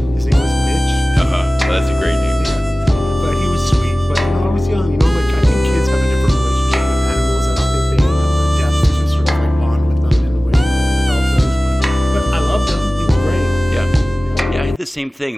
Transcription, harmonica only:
0.34 G5
1.20 E5
1.63 E5
2.84 E5
2.91 D5
5.03 G#4
5.46 B4
5.87 C5
6.30 D5
6.73 E5
7.59 E5
8.02 D5
10.55 G5
11.13 F5
11.40 E5
11.81 D5
13.10 C5

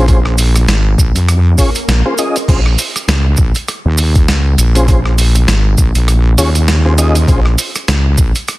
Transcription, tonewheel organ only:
0.08 C#4 F4 G#4 C5
1.58 C#4 F4 G#4 C#5
2.06 C#4 F4 G#4 C5
2.19 C#4 F4 G#4 D#5
2.49 C#4 F4 G#4 C5
4.76 C#4 F4 G#4 C5
4.88 C#4 F4 G#4 C5
6.38 C#4 F4 G#4 C#5
6.85 C#4 F4 G#4 C5
6.98 C#4 F4 G#4 D#5
7.28 C#4 F4 G#4 C5

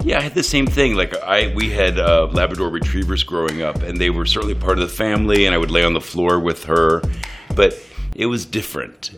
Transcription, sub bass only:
0.00 D#1
0.47 E1
0.67 F1
1.41 A#1
2.08 G1
2.55 C2
2.82 C2
3.75 A1
3.95 A1
4.42 A#1
4.89 F1
5.16 F1
6.76 A1
7.04 A1
7.23 F1
7.50 F1
7.97 F#1

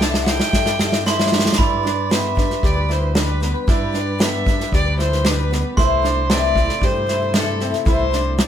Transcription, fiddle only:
0.02 A5
0.22 F#5
0.28 G5
1.07 E5
1.33 E5
1.60 D5
2.11 E5
2.65 D5
2.92 C5
3.16 B4
3.69 D5
4.21 E5
4.75 D5
5.00 C5
5.28 B4
5.80 C5
6.31 D5
6.85 C5
7.36 A4
7.88 C5
8.42 D5

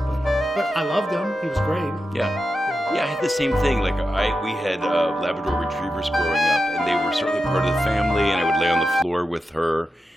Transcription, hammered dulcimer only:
Already playing: D#3 G3
0.24 D#3 G3 C4
0.89 D#3 G3 C4
1.55 D#3 G3 C4
2.20 D#3 G3 C4
2.85 D#3 G3 C4
3.51 D3 G3 B3
4.17 D3 G3 B3
4.81 D3 G3 B3
5.46 D3 G3 B3
6.12 D3 G3 B3
6.78 D3 G3 B3
7.44 D#3 G3 C4
8.09 D#3 G3 C4
8.74 D#3 G3 C4

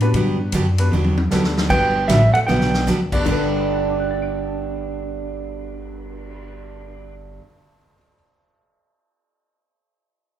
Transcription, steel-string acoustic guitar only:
0.15 D3 F#3 B3 D4 G4
0.54 D3 F#3 B3 D4 G4
0.93 D3 F#3 B3 D4 G4
1.32 D3 F#3 B3 D4 G4
1.69 D3 F#3 B3 D4 G4
2.09 D3 F#3 B3 D4 G4
2.48 D3 F#3 B3 D4 G4
2.87 D3 F#3 B3 D4 G4
3.25 G2 D3 B3 D4 G4

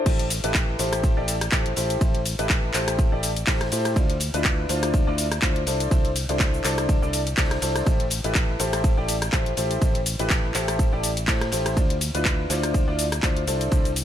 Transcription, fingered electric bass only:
0.06 A1
0.44 A1
0.79 A1
1.17 A1
1.77 A1
2.01 A1
2.39 A1
2.74 A1
3.12 A1
3.47 A1
3.72 A2
3.96 D2
4.34 D2
4.69 D2
5.07 D2
5.43 D2
5.67 C2
5.91 C2
6.29 C2
6.64 C2
7.02 C2
7.38 C2
7.62 C2
7.86 A1
8.24 A1
8.60 A1
8.97 A1
9.57 A1
9.82 A1
10.19 A1
10.55 A1
10.93 A1
11.28 A2
11.52 A1
11.77 D2
12.15 D2
12.50 D2
12.88 D2
13.23 D2
13.47 C2

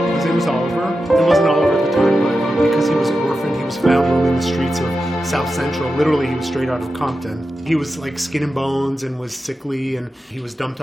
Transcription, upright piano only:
Already playing: F3 A#3 C#4 F4 A#4 C#5 F5
1.10 E4 C5
1.31 G4 D5
1.62 F4 D5
1.94 G3 A#3 D4 G4 C5
2.57 D4 A#4
3.83 F2 F4 A4 C5
3.88 F5

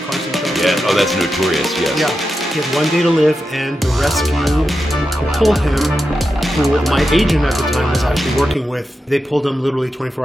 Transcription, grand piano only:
Already playing: A#3 A#4
0.34 D4 D5
0.99 C4 C5
1.64 A#3 A#4
2.08 A3 A4

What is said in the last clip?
carson shelter Yeah. Oh, that's notorious. Yes. Yeah, he had one day to live, and the rescue who pulled him, who my agent at the time was actually working with, they pulled him literally 24